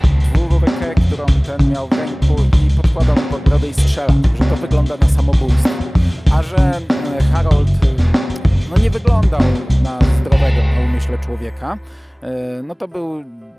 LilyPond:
<<
  \new Staff \with { instrumentName = "Fingered electric bass" } { \clef bass \time 4/4 \key des \major \tempo 4 = 96 des,8 r16 des,16 r8 f,16 r16 des,16 r16 des16 r8. des,16 c,16 | des,8 r16 ces,16 r8 des,16 r16 des,16 r16 des16 r16 des,16 r16 c,16 r16 | des,8 r16 des,16 r8 f,16 r16 des,16 r16 des16 r8. des,16 f,,16 | fis,,8 r16 e,,16 r8 fis,,16 r16 fis,,16 r16 fis,16 r16 fis,,16 r16 c,16 r16 |
des,16 r16 des,2.~ des,8 | }
  \new DrumStaff \with { instrumentName = "Drums" } \drummode { \time 4/4 <hh bd>16 hh16 <hh bd>16 hh16 sn16 hh16 <hho bd>16 hh16 <hh bd>16 hh16 <hh bd>16 hh16 sn16 hh16 hh16 hh16 | <hh bd>16 hh16 <hh bd>16 <hh sn>16 sn16 hh16 <hho bd>16 hh16 hh16 hh16 <hh bd>16 <hh bd>16 sn16 hh16 hh16 hh16 | <hh bd>16 hh16 <hh bd>16 <hh sn>16 sn16 hh16 <hho bd>16 hh16 <hh bd>16 hh16 <hh bd>16 hh16 sn16 hh16 hh16 hh16 | <hh bd>16 hh16 <hh bd>16 <hh sn>16 sn16 hh16 <hho bd>16 hh16 <hh bd>16 hh16 <hh bd>16 <hh bd>16 sn16 hh16 hh16 hh16 |
<bd sn>8 <cymc bd>8 r4 r4 r4 | }
>>